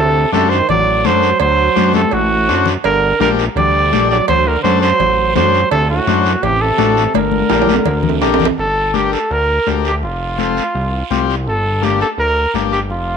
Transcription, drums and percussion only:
0.34 high conga, short guiro
0.51 short guiro
0.69 cowbell, high conga, low conga, long guiro
1.05 high conga, short guiro
1.23 short guiro
1.40 cowbell, long guiro
1.76 high conga, short guiro
1.94 high conga, short guiro
2.11 cowbell, high conga, long guiro
2.49 short guiro
2.66 low conga, short guiro
2.84 cowbell, high conga, long guiro
3.21 high conga, short guiro
3.39 short guiro
3.57 cowbell, high conga, low conga, long guiro
3.93 high conga, short guiro
4.11 short guiro
4.28 cowbell, high conga, low conga, long guiro
4.65 high conga, short guiro
4.83 short guiro
5.00 cowbell, high conga, low conga, long guiro
5.36 high conga, low conga, low timbale, short guiro
5.54 short guiro
5.71 cowbell, long guiro
6.07 high conga, short guiro
6.26 short guiro
6.43 cowbell, high conga, low conga, long guiro
6.78 high conga, low timbale, short guiro
6.97 short guiro
7.14 cowbell, high conga, long guiro
7.32 high conga
7.50 high conga, high timbale, short guiro
7.62 high timbale
7.68 high conga, short guiro
7.74 low timbale
7.85 cowbell, low conga, long guiro
8.03 low conga
8.09 low timbale
8.22 low timbale, short guiro
8.34 low timbale
8.40 low conga, short guiro
8.45 low timbale
8.58 high conga, long guiro
8.94 high conga, short guiro
9.13 short guiro
9.31 high conga, long guiro
9.67 high conga, short guiro
9.85 short guiro
10.03 high conga, long guiro
10.38 high conga, short guiro
10.57 short guiro
10.75 high conga, long guiro
11.11 high conga, short guiro
11.30 short guiro
11.47 high conga, long guiro
11.83 high conga, short guiro
12.01 short guiro
12.19 high conga, long guiro
12.54 high conga, short guiro
12.73 short guiro
12.90 high conga, long guiro

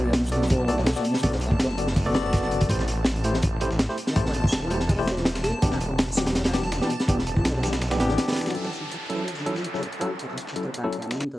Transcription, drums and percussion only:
0.13 snare, closed hi-hat
0.23 closed hi-hat
0.32 closed hi-hat
0.42 snare
0.50 kick, closed hi-hat
0.68 closed hi-hat
0.78 snare
0.86 snare, closed hi-hat
0.96 snare
1.04 closed hi-hat
1.14 snare
1.23 kick, closed hi-hat
1.32 snare
1.41 closed hi-hat
1.51 kick
1.59 snare, closed hi-hat
1.69 snare
1.78 closed hi-hat
1.87 snare
1.96 kick, closed hi-hat, open hi-hat
2.14 snare, closed hi-hat
2.24 snare
2.33 kick, snare, closed hi-hat
2.42 snare
2.51 closed hi-hat
2.61 kick, closed hi-hat
2.69 kick, closed hi-hat
2.79 snare
2.88 closed hi-hat
3.04 snare
3.06 snare, closed hi-hat
3.16 closed hi-hat
3.24 closed hi-hat
3.34 snare
3.42 kick, closed hi-hat
3.61 closed hi-hat
3.71 snare
3.79 snare, closed hi-hat
3.89 snare
3.98 closed hi-hat
4.07 snare, closed hi-hat
4.16 kick, closed hi-hat
4.26 snare
4.33 closed hi-hat
4.44 kick
4.52 snare, closed hi-hat
4.62 snare
4.70 closed hi-hat
4.80 snare
4.89 kick, closed hi-hat, open hi-hat
5.07 snare, closed hi-hat
5.17 snare, closed hi-hat
5.25 snare, closed hi-hat
5.35 snare, closed hi-hat
5.44 snare, closed hi-hat
5.62 kick, closed hi-hat
5.72 snare
5.81 closed hi-hat
5.98 snare, closed hi-hat
6.08 closed hi-hat
6.17 snare, closed hi-hat
6.26 snare, closed hi-hat
6.35 snare, closed hi-hat
6.44 snare, closed hi-hat
6.53 snare, closed hi-hat
6.63 snare, closed hi-hat
6.72 snare, closed hi-hat
6.81 snare
6.90 closed hi-hat
7.00 snare, closed hi-hat
7.08 kick, closed hi-hat
7.19 snare
7.27 closed hi-hat
7.36 kick
7.45 snare, closed hi-hat
7.55 snare
7.63 snare, closed hi-hat
7.73 snare, closed hi-hat
7.81 snare, closed hi-hat, open hi-hat
7.91 snare, closed hi-hat
8.00 snare, closed hi-hat
8.09 snare
8.18 snare, closed hi-hat
8.28 snare, closed hi-hat
8.32 snare, closed hi-hat
8.36 snare, closed hi-hat
8.41 snare, closed hi-hat
8.46 snare, closed hi-hat
8.50 snare, closed hi-hat
8.55 closed hi-hat
8.65 snare
8.73 closed hi-hat
8.92 closed hi-hat
9.10 closed hi-hat
9.28 closed hi-hat
9.38 snare
9.46 closed hi-hat
9.56 snare
9.64 closed hi-hat
9.74 snare
9.83 closed hi-hat
9.93 closed hi-hat
10.01 closed hi-hat
10.19 closed hi-hat
10.38 closed hi-hat
10.47 snare
10.56 closed hi-hat
10.74 closed hi-hat
10.93 closed hi-hat
11.02 closed hi-hat
11.11 snare, closed hi-hat
11.20 snare, closed hi-hat

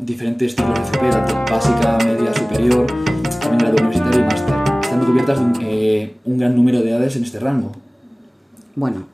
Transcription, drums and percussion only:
0.58 high bongo, high conga, high timbale, maracas
0.76 high bongo, high conga, high timbale, maracas
0.93 high bongo, high conga, high timbale, low timbale, claves, maracas
1.12 maracas
1.29 high bongo, high conga, high timbale, maracas
1.46 high bongo, high conga, high timbale, claves, maracas
1.64 high bongo, low bongo, high conga, low timbale, maracas
1.82 high bongo, high conga, high timbale, maracas
2.00 high bongo, high conga, high timbale, claves, maracas
2.18 high bongo, high conga, maracas
2.36 high bongo, high conga, high timbale, low timbale, claves, maracas
2.54 high conga, maracas
2.71 high bongo, high conga, high timbale, maracas
2.88 high bongo, high conga, high timbale, maracas
3.06 high bongo, low bongo, high conga, high timbale, low timbale, claves, maracas
3.24 high bongo, high conga, high timbale, maracas
3.41 high bongo, high conga, high timbale, maracas
3.60 high bongo, high conga, high timbale, maracas
3.77 high bongo, high conga, high timbale, low timbale, claves, maracas
3.96 maracas
4.12 high bongo, high conga, high timbale, maracas
4.30 high bongo, high conga, high timbale, claves, maracas
4.48 high bongo, low bongo, high conga, low timbale, maracas
4.66 high bongo, high conga, high timbale, maracas
4.83 high bongo, high conga, high timbale, claves, maracas
5.01 high bongo, high conga, maracas
5.19 high bongo, high conga, high timbale, claves, maracas
5.36 high conga, maracas
5.54 high bongo, high conga, maracas
5.72 high bongo, high conga, low timbale, maracas
5.90 high bongo, low bongo, high conga, claves, maracas
6.08 high bongo, low timbale, maracas

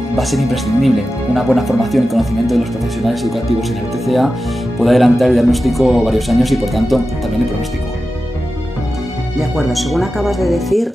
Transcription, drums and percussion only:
0.14 taiko
1.16 taiko
2.19 taiko
2.81 taiko
3.42 taiko
4.45 taiko
4.66 taiko low-mid
4.86 taiko low-mid
5.06 taiko mid
5.27 taiko low
5.48 taiko
6.09 taiko
6.71 taiko
7.12 taiko
7.73 taiko
8.76 taiko
9.38 taiko
10.00 taiko
10.41 taiko

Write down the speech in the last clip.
va a ser imprescindible. Una buena formación y conocimiento de los profesionales educativos en el TCA puede adelantar el diagnóstico varios años y, por tanto, también el pronóstico. De acuerdo, según acabas de decir,